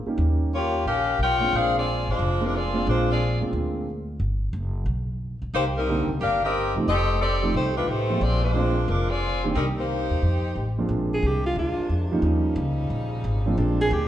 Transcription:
0.06 grand piano G3 A#3 C#4 D#4 G4, muted upright bass stroke
0.18 upright bass D#2
0.54 saxophone section A#3 F4 G4 C#5
0.86 upright bass A#1, saxophone section C#4 G4 A#4 F5
1.19 upright bass B1, saxophone section F4 A#4 C#5 G5
1.41 grand piano G#3 A#3 C4 D4 F4
1.53 upright bass A#1, saxophone section D4 G#4 C5 F5
1.77 saxophone section C4 F4 G#4 D5
2.07 upright bass G#1, saxophone section G#3 D4 F4 C5
2.19 upright bass F1
2.41 grand piano G#3 A#3 C4 D4 F4, saxophone section A#4
2.45 saxophone section G#3 D4 F4
2.55 saxophone section C4 F4 G#4 D5
2.74 grand piano G#3 A#3 C4 D4 F4
2.87 upright bass A#1, saxophone section G#3 D4 F4 C5
3.10 saxophone section C4 F4 G#4 D5
3.41 upright bass F2, grand piano G#3 A#3 C4 D4 F4
3.53 upright bass D2
4.20 upright bass G1
4.53 upright bass F#1
4.86 upright bass B1
5.42 upright bass B1
5.54 upright bass C2, saxophone section A#3 D#4 G4 C5
5.76 saxophone section G3 C4 D#4 A#4
5.88 grand piano D3 G3 A#3 C4 D#4
6.08 upright bass C#2
6.21 upright bass G1, saxophone section D4 G4 A#4 F5
6.44 saxophone section C4 G4 A#4 D#5
6.76 upright bass C2, grand piano F3 G3 A3 C4 D#4
6.88 upright bass F1, saxophone section C4 G4 A4 D#5
7.21 saxophone section C4 G4 A4 D5
7.42 grand piano F3 G3 A3 C4 D#4
7.54 upright bass C2, saxophone section A3 D#4 G4 C5
7.76 saxophone section G#3 D4 F4 B4
7.88 upright bass A1, saxophone section A3 D#4 G4 C5
8.10 grand piano F3 G#3 A#3 C4 F4
8.21 upright bass A#1, saxophone section C4 F4 G#4 D5
8.43 saxophone section G#3 D4 F4 C5
8.54 grand piano F3 G#3 A#3 C4 D4
8.88 upright bass F1, saxophone section G#3 D4 F4 A#4
9.10 saxophone section C4 F4 G#4 D5
9.44 grand piano D#3 G3 A#3 C4 D4
9.55 upright bass C2, saxophone section G3 C4 D#4 A#4
9.78 saxophone section A#3 D#4 G4 C5
10.10 upright bass D#2
10.22 upright bass F2
10.56 upright bass A1
10.78 grand piano F3 G#3 A#3 C4 D4
10.89 upright bass A#1, saxophone section C3 G#3 A#3 D4
11.14 alto saxophone G#4
11.23 upright bass C2
11.27 alto saxophone G4
11.46 alto saxophone F4
11.56 upright bass D2, alto saxophone F4
11.77 muted upright bass stroke
11.89 upright bass F2
12.12 grand piano F3 G3 A#3 C#4 D#4
12.22 upright bass D#2, saxophone section C#3 F3 G3 D#4
12.56 upright bass C#2
12.90 upright bass A#1
13.24 upright bass G#1
13.46 grand piano F3 G#3 A#3 C4 D4
13.57 upright bass A#1, saxophone section C3 G#3 A#3 D4
13.81 alto saxophone G#4
13.91 upright bass D2, alto saxophone G4

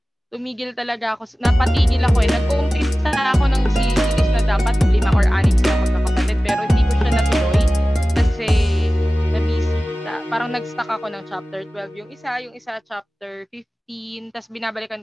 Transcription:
1.45 808-style bass D#2, string section D#3 D#4 F#4 A#4, nylon-string guitar F#5, kick, closed hi-hat
1.66 nylon-string guitar F5, cross-stick, closed hi-hat
1.77 808-style bass D#2, kick
1.87 closed hi-hat
2.08 808-style bass C#2, kick, closed hi-hat
2.15 closed hi-hat
2.22 closed hi-hat
2.29 nylon-string guitar D#5, snare, clap, closed hi-hat
2.50 closed hi-hat
2.71 nylon-string guitar F#5, closed hi-hat
2.82 snare
2.92 closed hi-hat
3.13 string section G#3 F#4 B4, nylon-string guitar G#5, closed hi-hat
3.34 808-style bass G#1, nylon-string guitar F#5, kick, closed hi-hat
3.55 closed hi-hat
3.66 cross-stick
3.76 808-style bass F#1, nylon-string guitar F5, closed hi-hat
3.83 closed hi-hat
3.90 closed hi-hat
3.97 808-style bass G#1, nylon-string guitar D#5, snare, clap, closed hi-hat
4.04 closed hi-hat
4.11 closed hi-hat
4.18 808-style bass G#1, nylon-string guitar D#5, kick, closed hi-hat
4.39 closed hi-hat
4.59 nylon-string guitar F#5, closed hi-hat
4.67 closed hi-hat
4.74 closed hi-hat
4.81 808-style bass B1, string section B3, nylon-string guitar F#5, kick, closed hi-hat
5.02 nylon-string guitar F5, cross-stick, closed hi-hat
5.12 808-style bass B1, kick
5.23 closed hi-hat
5.33 808-style bass F#2
5.44 808-style bass B1, kick, closed hi-hat
5.51 closed hi-hat
5.58 closed hi-hat
5.65 nylon-string guitar D#5, snare, clap, closed hi-hat
5.86 closed hi-hat
6.07 nylon-string guitar F#5, closed hi-hat
6.17 snare
6.28 closed hi-hat
6.49 string section C#3 F3 C#4 G#4, nylon-string guitar G#5, closed hi-hat
6.70 808-style bass C#2, nylon-string guitar F#5, kick, closed hi-hat
6.91 closed hi-hat
7.01 cross-stick
7.12 nylon-string guitar F5, closed hi-hat
7.19 closed hi-hat
7.26 closed hi-hat
7.33 nylon-string guitar D#5, snare, clap, closed hi-hat
7.54 808-style bass C#2, nylon-string guitar D#5, kick, closed hi-hat
7.61 closed hi-hat
7.68 closed hi-hat
7.75 closed hi-hat
7.95 808-style bass D#2, nylon-string guitar F5, closed hi-hat
8.03 closed hi-hat
8.10 closed hi-hat
8.17 808-style bass D#2, string section D#3 D#4 F#4 A#4, nylon-string guitar F#5, kick, snare
8.48 808-style bass D#2, nylon-string guitar F#5, kick, crash

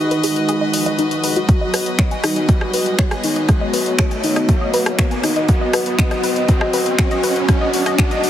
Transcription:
Already playing: analog synth pad G#3 D#4 G#4, string section G#3 F#4 B4 D#5, soft synth lead D#4, riser
0.11 synth arpeggio sound B4, closed hi-hat
0.24 synth arpeggio sound G#4, open hi-hat
0.36 closed hi-hat
0.49 synth arpeggio sound G#4, closed hi-hat
0.61 synth arpeggio sound D#5
0.74 synth arpeggio sound D#5, open hi-hat
0.86 synth arpeggio sound D#5, closed hi-hat
0.99 synth arpeggio sound D#4, closed hi-hat
1.11 closed hi-hat
1.24 synth arpeggio sound B4, open hi-hat
1.36 synth arpeggio sound F#4, closed hi-hat
1.48 analog synth pad B3 F#4 C#5, soft synth lead F#4, kick, closed hi-hat
1.61 synth arpeggio sound D#5
1.74 synth arpeggio sound B4, cross-stick, open hi-hat
1.86 closed hi-hat
1.99 synth arpeggio sound C#5, finger snap, kick, closed hi-hat
2.11 synth arpeggio sound G#5, closed hi-hat
2.24 soft synth lead D#4, cross-stick, open hi-hat
2.36 synth arpeggio sound D#5, closed hi-hat
2.49 soft synth lead F#4, kick, closed hi-hat
2.61 synth arpeggio sound D#5, cross-stick
2.74 synth arpeggio sound B4, open hi-hat
2.86 closed hi-hat
2.99 synth arpeggio sound C#5, finger snap, kick, closed hi-hat
3.11 synth arpeggio sound G#5, cross-stick, closed hi-hat
3.24 soft synth lead D#4, open hi-hat
3.36 synth arpeggio sound D#5, closed hi-hat
3.49 soft synth lead F#4, kick, cross-stick, closed hi-hat
3.61 synth arpeggio sound D#5
3.74 synth arpeggio sound B4, open hi-hat
3.86 closed hi-hat
3.99 synth arpeggio sound C#5, finger snap, kick, cross-stick, closed hi-hat
4.11 synth arpeggio sound G#5, closed hi-hat
4.24 soft synth lead D#4, open hi-hat
4.36 synth arpeggio sound D#5, cross-stick, closed hi-hat
4.49 soft synth lead F#4, kick, closed hi-hat
4.61 synth arpeggio sound D#5
4.74 synth arpeggio sound B4, open hi-hat
4.86 cross-stick, closed hi-hat
4.99 synth arpeggio sound C#5, finger snap, kick, closed hi-hat
5.11 synth arpeggio sound G#5, closed hi-hat
5.24 soft synth lead D#4, cross-stick, open hi-hat
5.36 synth arpeggio sound D#5, closed hi-hat
5.48 soft synth lead F#4, analog synth pad D#5, kick, closed hi-hat
5.61 synth arpeggio sound D#5
5.73 synth arpeggio sound B4, cross-stick, open hi-hat
5.86 closed hi-hat
5.99 soft synth lead F#4, finger snap, kick, closed hi-hat
6.11 synth arpeggio sound D#5, cross-stick, closed hi-hat
6.24 synth arpeggio sound B4, open hi-hat
6.36 closed hi-hat
6.48 soft synth lead F#4, kick, closed hi-hat
6.61 synth arpeggio sound D#5, cross-stick
6.73 synth arpeggio sound B4, open hi-hat
6.86 closed hi-hat
6.98 soft synth lead F#4, finger snap, kick, cross-stick, closed hi-hat
7.11 synth arpeggio sound D#5, closed hi-hat
7.23 synth arpeggio sound B4, open hi-hat
7.36 closed hi-hat
7.49 soft synth lead F#4, kick, cross-stick, closed hi-hat
7.61 synth arpeggio sound D#5
7.74 soft synth lead F#4, open hi-hat
7.86 synth arpeggio sound D#5, cross-stick, closed hi-hat
7.98 soft synth lead F#4, finger snap, kick, closed hi-hat
8.11 synth arpeggio sound D#5, closed hi-hat
8.24 soft synth lead F#4, open hi-hat

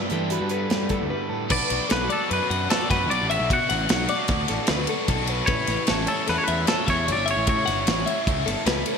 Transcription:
Already playing: clean electric guitar G2 G3 E4 B4, overdriven electric guitar D3 G3
0.02 clean electric guitar C5
0.09 overdriven electric guitar G2 D3 G3 B3 D4, picked electric bass E3, clean electric guitar G4 A4, closed hi-hat
0.30 clean electric guitar F#4 B4, closed hi-hat
0.41 picked electric bass G2
0.49 clean electric guitar B4, closed hi-hat
0.54 clean electric guitar A4
0.70 clean electric guitar G3, picked electric bass G3, snare, closed hi-hat
0.89 clean electric guitar E4 A4, kick, closed hi-hat
1.02 picked electric bass D2
1.10 clean electric guitar G2 B4
1.29 clean electric guitar A2 A4
1.48 picked electric bass B1, overdriven electric guitar B2 F#3 B3 D4 F#4, clean electric guitar B4 D5, kick, crash
1.70 picked electric bass B1, overdriven electric guitar B3 D4 F#4, ride
1.89 picked electric bass B1, overdriven electric guitar B2 F#3 B3 D4 F#4, clean electric guitar A4 B4, snare, ride
2.09 overdriven electric guitar B3 D4 F#4, clean electric guitar A4 D5, ride
2.30 picked electric bass F#2, clean electric guitar B4, ride
2.50 picked electric bass F#2, clean electric guitar F#5, ride
2.69 overdriven electric guitar F#3 B3 D4 F#4, clean electric guitar A4 D5, snare, ride
2.88 picked electric bass F#2, overdriven electric guitar B3 D4 F#4, clean electric guitar B4 F#5, kick, snare, ride
3.09 picked electric bass B1, overdriven electric guitar B2 F#3 B3 D4 F#4, clean electric guitar D5, ride
3.22 picked electric bass A1
3.29 overdriven electric guitar B3 D4 F#4, clean electric guitar E5, ride
3.40 picked electric bass B1
3.49 overdriven electric guitar B2 F#3 B3 D4 F#4, picked electric bass B2, kick, ride
3.53 clean electric guitar F#5
3.69 picked electric bass A1, overdriven electric guitar B3 D4 F#4, clean electric guitar F#5, snare, ride
3.88 picked electric bass B1, overdriven electric guitar B2 F#3 B3 D4 F#4, snare, ride
4.08 overdriven electric guitar B3 D4 F#4, clean electric guitar D5, ride
4.28 picked electric bass D2, kick, snare, ride
4.48 picked electric bass A1, clean electric guitar A4, snare, ride
4.66 picked electric bass D2, overdriven electric guitar F#3 B3 D4 F#4, clean electric guitar B4, snare, ride
4.87 overdriven electric guitar B3 D4 F#4, clean electric guitar A4, ride
5.07 picked electric bass B1, overdriven electric guitar B2 F#3 B3 D4 F#4, clean electric guitar A4, kick, snare, ride
5.27 overdriven electric guitar B3 D4 F#4, clean electric guitar B4, ride
5.46 picked electric bass A1, overdriven electric guitar A2 E3 G3 C#4, clean electric guitar B4 C#5, kick, ride
5.51 overdriven electric guitar E4
5.67 picked electric bass A1, overdriven electric guitar C#4 E4, snare, ride
5.71 overdriven electric guitar G3
5.87 picked electric bass A1, overdriven electric guitar A2 E3 G3 C#4 E4, clean electric guitar A4, snare, ride
6.07 overdriven electric guitar G3 C#4 E4, clean electric guitar A4 C#5, ride
6.27 picked electric bass E2, clean electric guitar A4 B4, snare, ride
6.38 clean electric guitar C#5
6.44 clean electric guitar B4, ride
6.48 picked electric bass E2, clean electric guitar E5
6.67 overdriven electric guitar E3 G3 C#4 E4, clean electric guitar A4 C#5, snare, ride
6.86 picked electric bass E2, overdriven electric guitar G3 C#4 E4, clean electric guitar C#5 E5, kick, snare, ride
7.05 picked electric bass A1, overdriven electric guitar A2 E3 G3 C#4 E4, clean electric guitar C#5, ride
7.12 clean electric guitar D5
7.17 picked electric bass G1
7.26 overdriven electric guitar G3 C#4 E4, clean electric guitar E5, ride
7.31 clean electric guitar C#5
7.37 picked electric bass A1
7.46 overdriven electric guitar A2 E3 G3 C#4 E4, picked electric bass A2, clean electric guitar C#5, kick, ride
7.66 picked electric bass G1, overdriven electric guitar G3 C#4 E4, clean electric guitar F#5, snare, ride
7.86 picked electric bass A1, overdriven electric guitar A2 E3 G3 C#4 E4, snare, ride
8.06 overdriven electric guitar G3 C#4 E4, clean electric guitar E5, ride
8.27 picked electric bass C#2, kick, ride
8.46 picked electric bass G1, clean electric guitar A4, snare, ride
8.65 picked electric bass C#2, overdriven electric guitar E3 G3 C#4 E4, clean electric guitar B4, snare, ride
8.86 overdriven electric guitar G3 C#4 E4, clean electric guitar A4, ride

